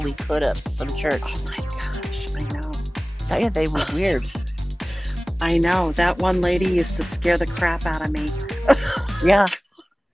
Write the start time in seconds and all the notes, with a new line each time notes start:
Already playing: G1 A2
0.09 G2, closed hi-hat
0.19 kick, clap, closed hi-hat
0.32 A#3, closed hi-hat
0.43 G1, open hi-hat
0.55 G2, open hi-hat
0.66 kick, closed hi-hat
0.78 A2, closed hi-hat
0.89 G1 G2 G4, open hi-hat
1.01 closed hi-hat
1.12 A#3, kick, clap, closed hi-hat
1.24 closed hi-hat
1.35 G1 G2, open hi-hat
1.47 closed hi-hat
1.58 A2 C5, kick, closed hi-hat
1.70 G2, open hi-hat
1.81 G1, open hi-hat
1.93 A#3 G4, closed hi-hat
2.04 G4, kick, clap, closed hi-hat
2.16 G2, closed hi-hat
2.27 G1, open hi-hat
2.40 A2, closed hi-hat
2.50 G2, kick, closed hi-hat
2.62 closed hi-hat
2.73 G1 A#3, open hi-hat
2.86 closed hi-hat
2.96 G2, kick, clap, closed hi-hat
3.09 closed hi-hat
3.19 G1 A2, open hi-hat
3.32 G2, closed hi-hat
3.43 kick, closed hi-hat
3.55 A#3, closed hi-hat
3.66 G1, open hi-hat
3.78 G2, closed hi-hat
3.89 kick, clap, closed hi-hat
4.01 A2, closed hi-hat
4.12 G1 G2, open hi-hat
4.24 open hi-hat
4.35 A#3, kick, closed hi-hat
4.47 closed hi-hat
4.58 G1 G2, open hi-hat
4.70 closed hi-hat
4.81 A2, kick, clap, closed hi-hat
4.93 G2, closed hi-hat
5.04 G1, open hi-hat
5.17 A#3, closed hi-hat
5.27 kick, closed hi-hat
5.40 G2, open hi-hat
5.50 G1, open hi-hat
5.63 A2, closed hi-hat
5.73 G2, kick, clap, closed hi-hat
5.86 closed hi-hat
5.97 G1 A#3, open hi-hat
6.09 closed hi-hat
6.20 G2, kick, closed hi-hat
6.32 clap, closed hi-hat
6.43 G1 F2, kick, open hi-hat
6.55 G3, closed hi-hat
6.66 kick, clap, closed hi-hat, high tom
6.78 A#3, snare, closed hi-hat
6.89 G1 G3, open hi-hat
7.01 G2, snare, closed hi-hat
7.12 kick, closed hi-hat, shaker
7.24 G2, snare, shaker
7.35 G1, open hi-hat
7.47 A2, closed hi-hat, shaker
7.58 G2, kick, clap, closed hi-hat, shaker
7.71 shaker
7.81 G1 A#3, open hi-hat
7.93 open hi-hat, shaker
8.04 G2, kick, closed hi-hat, shaker
8.17 snare, shaker
8.27 G1 A2 G4, open hi-hat
8.39 G2, closed hi-hat, shaker
8.50 A#4, kick, clap, closed hi-hat, shaker
8.62 A#3 A#4, shaker
8.73 G1, open hi-hat
8.85 G2, closed hi-hat, shaker
8.91 closed hi-hat
8.96 kick, closed hi-hat, shaker
9.09 A2, snare, open hi-hat, shaker
9.19 G1 G2 C5, open hi-hat
9.32 closed hi-hat, shaker